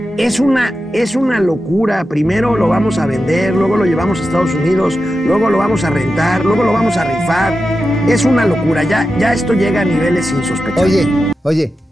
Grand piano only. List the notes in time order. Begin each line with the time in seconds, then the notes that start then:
Already playing: E2 E3 G#3 B3
0.30 E3 G#3 B3
1.27 E3 G#3 B3
2.24 A1
2.47 E3
2.68 C4
2.92 E3
3.13 A3
3.35 C4
3.56 A3
3.77 E3
3.98 E2
4.19 E3
4.40 C4
4.62 E3
4.84 A3
5.04 C4
5.26 A3
5.47 E3
5.68 A1
5.90 F3
6.11 B3
6.33 F3
6.53 B3
6.76 F3
6.98 B3
7.18 F3
7.39 A1
7.60 A2
7.82 B3
8.02 F3
8.24 B3
8.45 F3
8.67 B3
8.88 F3
9.09 G#1
9.29 E3
9.51 B3
9.73 E3
9.93 B3
10.15 E3
10.37 B3
10.58 E3
10.80 G#1
11.01 G#2
11.20 B3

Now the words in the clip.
es una, es una locura. Primero lo vamos a vender, luego lo llevamos a Estados Unidos, luego lo vamos a rentar, luego lo vamos a rifar. Es una locura. Ya, ya esto llega a niveles insospechados. Oye, oye,